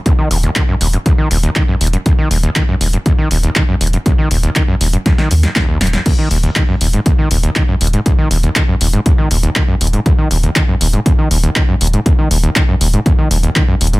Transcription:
<<
  \new Staff \with { instrumentName = "Acid bass" } { \clef bass \time 4/4 \key ees \minor \tempo 4 = 120 ees,16 ees16 ees,16 ees,16 ees16 ges,16 ees,16 ges,16 ees,16 ees16 ees,16 ees,16 ees16 ges,16 ees,16 ges,16 | ees,16 ees16 ees,16 ees,16 ees16 ges,16 ees,16 ges,16 ees,16 ees16 ees,16 ees,16 ees16 ges,16 ees,16 ges,16 | ees,16 ees16 ees,16 ees,16 ees16 ges,16 ees,16 ges,16 ees,16 ees16 ges,16 ees,16 ees,16 ees,16 ges,16 ees,16 | ees,16 ees16 ees,16 ees,16 ees16 ges,16 ees,16 aes,16 ees,16 ees16 ees,16 ees,16 ees16 ges,16 ees,16 aes,16 |
ees,16 ees16 ees,16 ees,16 ees16 ges,16 ees,16 aes,16 ees,16 ees16 ees,16 ees,16 ees16 ges,16 ees,16 aes,16 | ees,16 ees16 ees,16 ees,16 ees16 ges,16 ees,16 aes,16 ees,16 ees16 ees,16 ees,16 ees16 ges,16 ees,16 aes,16 | ees,16 ees16 ees,16 ees,16 ees16 ges,16 ees,16 aes,16 ees,16 ees16 ees,16 ees,16 ees16 ges,16 ees,16 aes,16 | }
  \new Staff \with { instrumentName = "Sub bass" } { \clef bass \time 4/4 \key ees \minor r8 ees,,8 r8 ees,,8 r8 ees,,8 r8 ees,,8 | r8 ees,,8 r8 ees,,8 r8 ees,,8 r8 ees,,8 | r8 ees,,8 r8 ees,,8 r8 ees,8 r8 ees,,8 | r8 ees,,8 r8 ees,,8 r8 ees,,8 r8 ees,,8 |
r8 ees,,8 r8 ees,,8 r8 ees,,8 r8 ees,,8 | r8 ees,,8 r8 ees,,8 r8 ees,,8 r8 ees,,8 | r8 ees,,8 r8 ees,,8 r8 ees,,8 r8 ees,,8 | }
  \new DrumStaff \with { instrumentName = "Drums" } \drummode { \time 4/4 <hh bd>8 hho16 hh16 <hc hh bd>8 hho16 hh16 <hh bd>8 hho16 hh16 <hc hh bd>8 hho32 hh32 hh16 | <hh bd>8 hho16 hh16 <hc hh bd>8 hho16 hh16 <hh bd>8 hho16 hh16 <hc hh bd>8 hho32 hh32 hh16 | <hh bd>8 hho16 hh16 <hc hh bd>8 hho16 hh16 <hh bd sn>16 sn16 hho16 <hh sn>16 <hc hh bd sn>8 <hho sn>32 hh32 <hh sn>16 | <cymc hh bd>8 hho16 hh16 <hc hh bd>8 hho16 hh16 <hh bd>8 hho16 hh16 <hc hh bd>8 hho32 hh32 hh16 |
<hh bd>8 hho16 hh16 <hc hh bd>8 hho16 hh16 <hh bd>8 hho16 hh16 <hc hh bd>8 hho32 hh32 hh16 | <hh bd>8 hho16 hh16 <hc hh bd>8 hho16 hh16 <hh bd>8 hho16 hh16 <hc hh bd>8 hho32 hh32 hh16 | <hh bd>8 hho16 hh16 <hc hh bd>8 hho16 hh16 <hh bd>8 hho16 hh16 <hc hh bd>8 hho32 hh32 hh16 | }
>>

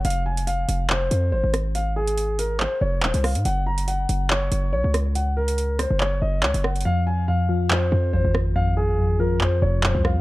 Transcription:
<<
  \new Staff \with { instrumentName = "Grand piano" } { \time 4/4 \key f \phrygian \tempo 4 = 141 f''8 aes''8 f''4 c''4 c''8 r8 | f''8 aes'4 bes'8 c''8 des''8 c''8 f''8 | ges''8 bes''8 ges''4 des''4 des''8 r8 | ges''8 bes'4 c''8 des''8 ees''8 des''8 ges''8 |
f''8 aes''8 f''4 c''4 c''8 r8 | f''8 aes'4 bes'8 c''8 des''8 c''8 f''8 | }
  \new Staff \with { instrumentName = "Synth keys" } { \clef bass \time 4/4 \key f \phrygian r1 | r1 | r1 | r1 |
f,4 f,8 f8 f,8 f,8 f,4 | f,4 f,8 f8 f,8 f,8 f,4 | }
  \new Staff \with { instrumentName = "808-style bass" } { \clef bass \time 4/4 \key f \phrygian f,,4. f,,4 f,8 aes,,16 aes,,8.~ | aes,,2~ aes,,16 r16 f,,8 ees,,16 c,8 aes,16 | ges,,4. ges,,4 ges,,8 bes,,16 des,8.~ | des,4.~ des,16 ges,,8. ges,,8 des,16 ges,,8. |
r2 r8 f,8 aes,,16 aes,,8.~ | aes,,2~ aes,,16 r16 f,,8 ees,,16 c,8 aes,16 | }
  \new DrumStaff \with { instrumentName = "Drums" } \drummode { \time 4/4 hh32 hh8 r32 hh16 hh8 hh8 hc8 hh8 r8 <hh ss>8 | hh8. hh16 hh8 hh8 hc4 hc16 hh16 <hho ss>16 hh16 | hh8. hh16 hh8 hh8 hc8 hh8 r8 <hh ss>8 | hh8. hh16 hh8 <hh ss>8 hc4 hc16 hh16 ss16 hh32 hh32 |
r4 r4 hc4 r8 ss8 | r4 r4 hc4 hc8 ss8 | }
>>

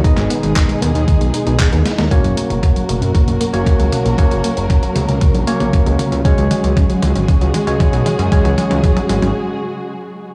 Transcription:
<<
  \new Staff \with { instrumentName = "Tine electric piano" } { \time 4/4 \key ges \major \tempo 4 = 116 <ces' ees' aes' ees''>2~ <ces' ees' aes' ees''>8 r4. | <bes des' ges' des''>2~ <bes des' ges' des''>8. <bes des' ges' des''>4~ <bes des' ges' des''>16 | <bes des' ges' des''>2~ <bes des' ges' des''>8 <bes des' ges' des''>4. | <aes des' ges' des''>2~ <aes des' ges' des''>8. <aes des' ges' des''>4~ <aes des' ges' des''>16 |
<aes des' ges' des''>2 r2 | }
  \new Staff \with { instrumentName = "String section" } { \time 4/4 \key ges \major << { <aes ees' aes'>1 | <bes ges' bes'>1~ | <bes ges' bes'>1 | <aes ges' aes'>1~ |
<aes ges' aes'>1 | } \\ { <ces ees>1 | <des ges>1~ | <des ges>1~ | <des ges>1~ |
<des ges>1 | } >> }
  \new Staff \with { instrumentName = "Synth arpeggio sound" } { \clef bass \time 4/4 \key ges \major ees16 aes16 ces'16 ees'16 ees16 aes16 ces'16 ees'16 ees16 aes16 ees'16 ees'16 aes'16 ces'16 aes16 ees'16 | des16 ges16 bes16 des'16 des16 ges16 bes16 des'16 des16 ges16 bes16 des'16 des16 ges16 bes16 des'16 | des16 ges16 bes16 des'16 des16 ges16 bes16 des'16 des16 ges16 bes16 des'16 des16 ges16 bes16 des'16 | des16 ges16 aes16 des'16 des16 ges16 aes16 des'16 des16 ges16 aes16 des'16 des16 ges16 aes16 des'16 |
des16 ges16 aes16 des'16 des16 ges16 aes16 des'16 r2 | }
  \new Staff \with { instrumentName = "Analog synth bass" } { \clef bass \time 4/4 \key ges \major r16 aes,,16 r16 aes,,16 r8 ees,16 ees,16 r16 ces,16 r16 ces,16 r16 ees,16 r16 ees,16 | r16 ges,,16 r16 ges,,16 r8 ges,,16 ges,16 r16 ges,,16 r16 ges,,16 r16 des,16 r16 bes,,16 | r16 ges,,16 r16 ges,,16 r8 des,16 des,16 r16 bes,,16 r16 bes,,16 r16 des,16 r16 des,16 | r16 des,16 r16 des,16 r8 des,16 aes,,16 r16 des,16 r16 des,16 r16 ces,16 r16 ges,16 |
r16 des,16 r16 des,16 r8 aes,,16 aes,,16 r2 | }
  \new DrumStaff \with { instrumentName = "Drums" } \drummode { \time 4/4 <hh bd>16 <hc hh>16 hh16 hh16 <hc hh bd>16 hh16 hh16 hh16 <hh bd>16 hh16 hh16 hh16 <hc hh bd>16 hh16 <hh sn>16 <hh sn>16 | <hh bd toml>16 hh16 hh16 <hh toml>16 <hh bd>16 hh16 <hh toml>16 hh16 <hh bd toml>16 hh16 hh16 hh16 <hh bd>16 hh16 <hh toml>16 hh16 | <hh bd toml>16 hh16 hh16 hh16 <hh bd>16 hh16 <hh toml>16 hh16 <hh bd toml>16 hh16 hh16 <hh toml>16 <hh bd>16 hh16 <hh toml>16 hh16 | <hh bd toml>16 hh16 <hh toml>16 hh16 <hh bd toml>16 hh16 <hh toml>16 hh16 <hh bd toml>16 hh16 <hh toml>16 hh16 <hh bd toml>16 hh16 <hh toml>16 hh16 |
<hh bd toml>16 <hh toml>16 <hh toml>16 <hh toml>16 <hh bd toml>16 <hh toml>16 <hh toml>16 <hh toml>16 r4 r4 | }
>>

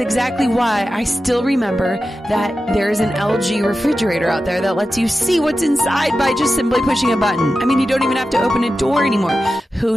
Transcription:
\new Staff \with { instrumentName = "Upright piano" } { \time 3/4 \key dis \minor \tempo 4 = 187 << { cis''8. eis''16 fis''2~ | fis''2 cis''8 eis''8 | fis''8. gis''16 ais''8. fis''16 eis''8. dis''16 | eis''8 d''8 b'8. ais'16 d''8. b'16 |
ais'8. cis''16 dis''2~ | dis''2 r4 | \key ges \lydian bes''8 aes''8 bes''8 c'''8 des'''4 | c'''8 bes''8 des'''8 c'''8 des'''8 ees'''8 |
des'''4 c'''4 bes''8 des'''8~ | des'''4 c'''4 g''8 bes''8 | } \\ { fis,4 <ais cis' ais'>4 <ais cis' ais'>4 | fis,4 <ais cis' ais'>4 <ais cis' ais'>4 | dis,4 <ais dis' ais'>4 <ais dis' ais'>4 | d,4 <ais eis' ais'>4 <ais eis' ais'>4 |
dis,4 <ais fis' ais'>4 <ais fis' ais'>4 | dis,4 <ais fis' ais'>4 <ais fis' ais'>4 | ges,4 <bes ges' bes'>4 <bes ges' bes'>4 | ges,4 <bes ges' bes'>4 <bes ges' bes'>4 |
g,4 <g e' bes'>4 <g e' bes'>4 | g,4 <g e' bes'>4 <g e' bes'>4 | } >> }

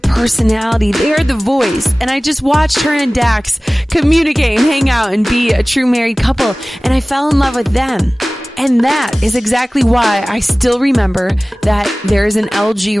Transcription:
\new DrumStaff \with { instrumentName = "Drums" } \drummode { \time 4/4 \tempo 4 = 132 <hh bd>16 sn16 hh16 bd16 hh16 hh16 <hh bd>8 <hc hh sn>8 <hh bd>8 hh8 <hc hh sn>32 hh32 hh32 hh32 | <hh bd>8 hh8 hh8 <hh bd>8 <hc hh sn>8 hh8 <hh bd>8 hh8 | <hh bd>8 hh16 bd16 hh8 <hh bd>8 <hc hh sn>8 <hh bd>8 hh8 <hc hh sn>8 | <hh bd>8 hh8 hh8 <hh bd>8 <hc hh sn>8 hh8 <hh bd>8 hh8 |
<hh bd>16 sn16 hh16 bd16 hh16 <hh ss>16 <hh bd>8 <hc hh sn>8 hh8 hh16 ss16 <hc hh sn>32 hh32 hh32 hh32 | <cymc hh bd>8 hh8 hh8 <hh bd>8 <hc hh sn>8 hh8 <hh bd>8 hh8 | <hh bd>8 hh16 bd16 hh16 ss16 <hh bd>8 <hc hh sn>8 <hh bd>8 hh16 ss16 <hc hh sn>8 | }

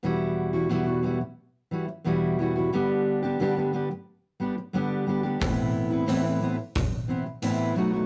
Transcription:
<<
  \new Staff \with { instrumentName = "Steel-string acoustic guitar" } { \time 4/4 \key e \minor \tempo 4 = 89 <e, b, e g e' fis'>8. <e g e' fis'>16 <e, b, e g e' fis'>16 <e g e' fis'>16 <e g e' fis'>8. r16 <e g e' fis'>8 <e, b, e g e' fis'>8 <e g e' fis'>16 <e g e' fis'>16 | <g, d g b d' g'>8. <g b d' g'>16 <g, d g b d' g'>16 <g b d' g'>16 <g b d' g'>8. r16 <g b d' g'>8 <g, d g b d' g'>8 <g b d' g'>16 <g b d' g'>16 | <a, e b c' e'>8. <b c' e'>16 <a, e b c' e'>16 <b c' e'>16 <e b c' e'>8. r16 <e b c' e'>8 <a, e b c' e'>8 <b, fis a dis' fis'>16 <a dis' fis'>16 | }
  \new DrumStaff \with { instrumentName = "Drums" } \drummode { \time 4/4 r4 r4 r4 r4 | r4 r4 r4 r4 | <hho bd>4 hho4 <hho bd>4 hho4 | }
>>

